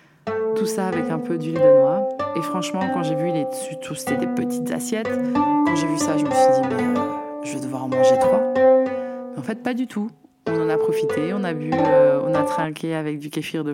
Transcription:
0.27 0.92 A3 medium
0.92 1.55 B3 medium
1.56 2.20 C4 medium
2.19 2.84 D4 medium
2.81 4.06 C4 medium
4.07 5.04 B3 medium
5.05 5.37 B3 medium
5.35 5.66 D4 medium
5.67 6.00 E4 medium
6.01 6.24 D4 medium
6.25 6.30 D4 medium
6.31 6.60 C4 medium
6.63 6.70 B3 medium
6.70 6.77 A3 medium
6.79 6.96 B3 medium
6.96 7.92 D4 medium
7.92 8.13 C4 medium
8.14 8.21 C4 medium
8.24 8.55 B3 medium
8.55 8.84 C4 medium
8.86 9.77 B3 medium
10.46 11.09 A3 medium
11.09 11.73 B3 medium
11.72 11.78 C4 medium
11.78 11.85 D4 medium
11.85 12.35 C4 medium
12.34 12.64 D4 medium

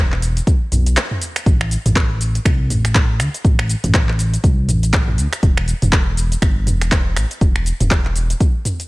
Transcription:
0.00 0.41 E1 medium
0.12 clap soft
0.22 open hi-hat medium
0.22 shaker medium
0.37 closed hi-hat medium
0.37 shaker medium
0.47 kick loud
0.47 closed hi-hat soft
0.47 shaker soft
0.72 0.97 B1 medium
0.72 mid tom medium
0.72 open hi-hat loud
0.72 shaker medium
0.86 closed hi-hat medium
0.86 shaker soft
0.97 finger snap medium
0.97 clap loud
0.97 closed hi-hat soft
0.97 shaker soft
1.11 mid tom medium
1.21 open hi-hat loud
1.21 shaker medium
1.36 finger snap medium
1.36 closed hi-hat medium
1.36 shaker soft
1.46 1.77 A1 loud
1.46 kick loud
1.46 closed hi-hat soft
1.46 shaker soft
1.61 finger snap medium
1.71 open hi-hat medium
1.71 shaker medium
1.85 2.39 A1 medium
1.85 closed hi-hat medium
1.85 mid tom medium
1.85 shaker medium
1.96 kick loud
1.96 clap medium
1.96 closed hi-hat soft
1.96 shaker soft
2.21 open hi-hat loud
2.21 shaker medium
2.35 closed hi-hat medium
2.35 shaker medium
2.45 2.72 C2 loud
2.45 finger snap loud
2.45 kick loud
2.45 closed hi-hat soft
2.45 shaker soft
2.70 3.21 A1 loud
2.70 mid tom medium
2.70 open hi-hat loud
2.70 shaker medium
2.85 finger snap medium
2.85 closed hi-hat medium
2.85 shaker medium
2.95 kick loud
2.95 clap loud
2.95 closed hi-hat soft
2.95 shaker soft
3.20 3.29 D2 loud
3.20 finger snap loud
3.20 open hi-hat loud
3.20 shaker medium
3.34 closed hi-hat medium
3.34 shaker medium
3.45 3.75 A1 loud
3.45 kick loud
3.45 closed hi-hat soft
3.45 shaker soft
3.59 finger snap loud
3.69 open hi-hat loud
3.69 shaker loud
3.84 4.38 A1 medium
3.84 closed hi-hat medium
3.84 mid tom loud
3.84 shaker medium
3.94 kick loud
3.94 clap medium
3.94 closed hi-hat soft
3.94 shaker soft
4.09 clap soft
4.19 open hi-hat medium
4.19 shaker loud
4.34 closed hi-hat medium
4.34 shaker medium
4.44 4.70 C2 loud
4.44 kick loud
4.44 closed hi-hat soft
4.44 shaker soft
4.69 5.20 A1 loud
4.69 mid tom medium
4.69 open hi-hat loud
4.69 shaker medium
4.83 closed hi-hat medium
4.83 shaker medium
4.93 finger snap medium
4.93 kick loud
4.93 clap loud
4.93 closed hi-hat soft
4.93 shaker soft
5.08 mid tom medium
5.18 5.27 D2 loud
5.18 open hi-hat medium
5.18 shaker loud
5.33 finger snap medium
5.33 closed hi-hat medium
5.33 shaker medium
5.43 5.74 E1 loud
5.43 kick loud
5.43 closed hi-hat soft
5.43 shaker soft
5.57 finger snap medium
5.68 open hi-hat medium
5.68 shaker loud
5.82 6.36 E1 medium
5.82 closed hi-hat medium
5.82 mid tom loud
5.82 shaker medium
5.92 kick loud
5.92 clap loud
5.92 closed hi-hat soft
5.92 shaker soft
6.17 open hi-hat medium
6.17 shaker medium
6.32 closed hi-hat medium
6.32 shaker medium
6.42 6.68 G1 loud
6.42 finger snap loud
6.42 kick loud
6.42 closed hi-hat soft
6.42 shaker soft
6.67 7.18 E1 loud
6.67 mid tom medium
6.67 open hi-hat medium
6.67 shaker loud
6.81 finger snap medium
6.81 closed hi-hat medium
6.81 shaker medium
6.92 kick loud
6.92 clap loud
6.92 closed hi-hat soft
6.92 shaker soft
7.16 7.26 A1 loud
7.16 finger snap loud
7.16 open hi-hat medium
7.16 shaker loud
7.31 closed hi-hat medium
7.31 shaker medium
7.41 7.72 E1 loud
7.41 kick loud
7.41 closed hi-hat soft
7.41 shaker soft
7.56 finger snap medium
7.66 open hi-hat medium
7.66 shaker loud
7.80 8.34 E1 medium
7.80 closed hi-hat medium
7.80 mid tom loud
7.80 shaker medium
7.91 kick loud
7.91 clap loud
7.91 closed hi-hat soft
7.91 shaker soft
8.05 clap soft
8.16 open hi-hat medium
8.16 shaker loud
8.30 closed hi-hat medium
8.30 shaker medium
8.40 kick loud
8.40 closed hi-hat soft
8.40 shaker soft
8.65 mid tom medium
8.65 open hi-hat medium
8.65 shaker loud
8.80 closed hi-hat medium
8.80 shaker medium

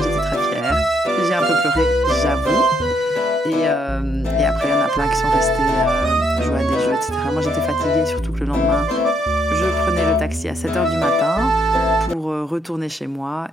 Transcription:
0.00 0.32 G1 medium
0.00 0.16 G3 soft
0.00 0.16 B3 soft
0.00 0.17 D4 medium
0.00 0.16 F4 medium
0.00 0.18 D5 medium
0.18 0.35 E5 medium
0.33 0.51 G3 medium
0.33 0.52 B3 medium
0.33 0.52 D4 soft
0.33 0.52 F4 medium
0.33 0.60 D5 medium
0.62 0.70 F5 medium
0.70 0.81 D2 loud
0.70 1.07 E5 loud
1.05 1.23 G3 medium
1.05 1.23 B3 soft
1.05 1.23 D4 soft
1.05 1.23 F4 medium
1.05 1.42 D5 medium
1.39 1.57 G3 medium
1.39 1.58 B3 medium
1.39 1.58 D4 medium
1.39 1.58 F4 medium
1.39 1.77 F5 loud
1.75 2.43 C2 loud
1.75 2.03 B4 medium
2.04 2.11 C5 medium
2.08 2.27 G3 medium
2.08 2.27 B3 medium
2.08 2.27 C4 medium
2.08 2.27 E4 soft
2.08 2.27 D5 medium
2.28 2.44 D5 medium
2.45 2.63 G3 medium
2.45 2.63 B3 soft
2.45 2.63 C4 medium
2.45 2.64 E4 medium
2.45 2.82 C5 loud
2.80 2.91 E2 loud
2.80 3.49 B4 medium
3.15 3.34 G#3 soft
3.15 3.34 B3 soft
3.15 3.34 D4 soft
3.15 3.35 E4 medium
3.52 3.70 G#3 medium
3.52 3.71 B3 medium
3.52 3.71 D4 medium
3.52 3.71 E4 medium
3.88 4.58 A1 loud
4.24 4.43 E3 soft
4.24 4.43 A3 medium
4.24 4.43 C4 medium
4.24 4.44 E4 medium
4.43 4.61 E5 medium
4.61 4.79 E3 medium
4.61 4.79 A3 soft
4.61 4.79 C4 medium
4.61 4.79 E4 medium
4.61 4.88 D5 medium
4.87 4.96 C5 medium
4.96 6.02 E1 medium
4.96 5.81 A4 medium
5.32 5.49 E3 medium
5.32 5.49 A3 soft
5.32 5.50 B3 soft
5.32 5.50 E4 soft
5.67 5.85 E3 medium
5.67 5.85 A3 medium
5.67 5.85 B3 medium
5.67 5.85 E4 medium
5.87 6.03 D5 medium
6.00 6.70 D#2 loud
6.00 6.21 D#5 loud
6.21 6.38 E5 medium
6.36 6.55 F#3 medium
6.36 6.55 A3 soft
6.36 6.55 B3 soft
6.36 6.55 D#4 medium
6.36 6.47 D#5 medium
6.58 6.75 C#5 medium
6.72 6.90 F#3 medium
6.72 6.91 A3 medium
6.72 6.91 B3 medium
6.72 6.91 D#4 medium
6.72 6.91 B4 medium
6.92 7.10 A4 medium
7.08 8.18 E2 medium
7.08 7.29 G#4 medium
7.28 7.44 B4 medium
7.44 7.63 E3 medium
7.44 7.63 G#3 soft
7.44 7.63 B3 soft
7.44 7.64 E4 soft
7.44 7.64 D5 medium
7.64 7.82 C5 medium
7.80 7.99 E3 medium
7.80 7.99 G#3 soft
7.80 7.99 B3 soft
7.80 7.99 E4 medium
7.80 8.16 B4 medium
8.17 8.87 A1 loud
8.53 8.71 A3 medium
8.53 8.72 B3 medium
8.53 8.72 C4 medium
8.53 8.72 E4 medium
8.71 8.90 D5 medium
8.88 9.08 A3 medium
8.88 9.08 B3 soft
8.88 9.08 C4 soft
8.88 9.08 E4 medium
8.88 8.97 C5 medium
9.05 10.09 D5 medium
9.26 10.32 D2 medium
9.62 9.79 F#3 medium
9.62 9.79 A3 soft
9.62 9.80 D4 soft
9.62 9.80 E4 medium
9.97 10.14 F#3 medium
9.97 10.14 A3 medium
9.97 10.15 D4 medium
9.97 10.15 E4 medium
10.31 11.00 E2 loud
10.67 10.84 E3 medium
10.67 10.85 G#3 medium
10.67 10.85 B3 soft
10.67 10.85 E4 medium
10.85 11.02 E5 medium
11.01 11.19 E3 medium
11.01 11.19 G#3 soft
11.01 11.20 B3 medium
11.01 11.20 E4 medium
11.01 11.20 D5 medium
11.20 11.38 E5 medium
11.37 12.08 A1 loud
11.37 12.05 A4 medium
11.73 11.91 E3 soft
11.73 11.91 A3 soft
11.73 11.92 C4 soft
11.73 11.92 E4 medium
12.09 12.13 E3 medium
12.09 12.13 A3 medium
12.09 12.13 C4 medium

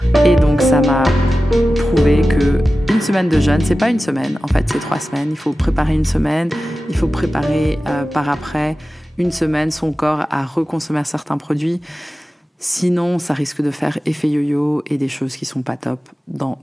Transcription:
0.00 0.61 A#1 medium
0.00 1.98 G3 medium
0.00 1.53 A#3 medium
0.00 1.98 D#4 medium
0.00 0.10 A#4 medium
0.15 0.58 D4 medium
0.15 0.61 D5 loud
0.15 closed hi-hat medium
0.38 kick medium
0.60 0.98 G1 loud
0.60 1.48 C4 medium
0.60 1.53 C5 medium
0.60 closed hi-hat medium
0.84 closed hi-hat soft
1.05 1.52 F1 medium
1.05 cross-stick loud
1.05 closed hi-hat medium
1.32 closed hi-hat soft
1.51 1.89 D#1 medium
1.51 1.94 A#3 medium
1.51 1.98 A#4 medium
1.51 closed hi-hat medium
1.76 closed hi-hat soft
1.96 2.34 E1 loud
1.96 3.29 F#3 medium
1.96 2.84 A3 medium
1.96 3.30 D4 medium
1.96 2.83 A4 medium
1.96 closed hi-hat medium
2.23 closed hi-hat soft
2.40 2.79 E1 medium
2.40 closed hi-hat medium
2.66 kick medium
2.66 closed hi-hat soft
2.88 cross-stick loud
2.88 closed hi-hat medium
3.13 closed hi-hat soft
3.33 3.70 F#1 medium
3.33 3.74 F#3 soft
3.33 3.74 A3 soft
3.33 3.75 D4 soft
3.33 closed hi-hat medium
3.60 closed hi-hat soft
3.80 closed hi-hat medium
4.24 closed hi-hat medium
4.48 4.67 A1 medium
4.48 kick medium
4.48 closed hi-hat soft
4.69 cross-stick loud
4.69 closed hi-hat medium
4.95 closed hi-hat soft
5.16 closed hi-hat medium
5.40 closed hi-hat soft
5.60 6.19 F1 loud
5.60 kick loud
5.60 closed hi-hat medium
5.87 closed hi-hat soft
6.04 closed hi-hat medium
6.31 closed hi-hat soft
6.51 6.96 A#3 medium
6.51 7.44 A#4 medium
6.51 cross-stick loud
6.51 closed hi-hat medium
6.76 closed hi-hat soft
6.95 7.88 A#1 medium
6.95 8.29 G3 soft
6.95 8.29 A#3 soft
6.95 8.29 D#4 medium
6.95 kick medium
6.95 closed hi-hat medium
7.23 closed hi-hat soft
7.43 7.85 D4 medium
7.43 7.89 D5 medium
7.43 closed hi-hat medium
7.65 kick loud
7.88 8.25 G1 medium
7.88 9.21 C4 medium
7.88 9.28 C5 medium
7.88 closed hi-hat medium
8.12 closed hi-hat soft
8.33 8.79 F1 medium
8.33 cross-stick loud
8.33 closed hi-hat medium
8.59 closed hi-hat soft
8.79 9.16 D#1 medium
8.79 closed hi-hat medium
9.04 closed hi-hat soft
9.24 9.61 E1 loud
9.24 10.11 E4 medium
9.24 10.17 E5 loud
9.24 closed hi-hat medium
9.51 closed hi-hat soft
9.68 10.07 E1 medium
9.68 closed hi-hat medium
9.93 kick medium
9.93 closed hi-hat soft
10.15 12.38 A4 medium
10.15 12.38 A5 medium
10.15 cross-stick loud
10.15 closed hi-hat medium
10.41 closed hi-hat soft
10.60 10.98 F#1 medium
10.60 12.83 F#3 soft
10.60 12.84 A3 soft
10.60 12.84 D4 medium
10.60 closed hi-hat medium
10.88 closed hi-hat soft
11.07 closed hi-hat medium
11.35 closed hi-hat soft
11.52 closed hi-hat medium
11.76 11.94 A1 medium
11.76 kick medium
11.76 closed hi-hat soft
11.96 cross-stick medium
11.96 closed hi-hat medium
12.22 closed hi-hat soft
12.44 closed hi-hat medium
12.67 closed hi-hat soft

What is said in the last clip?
Et donc ça m'a prouvé que une semaine de jeûne, c'est pas une semaine, en fait, c'est trois semaines. Il faut préparer une semaine, il faut préparer euh, par après une semaine son corps à reconsommer certains produits. Sinon, ça risque de faire effet yo-yo et des choses qui sont pas top dans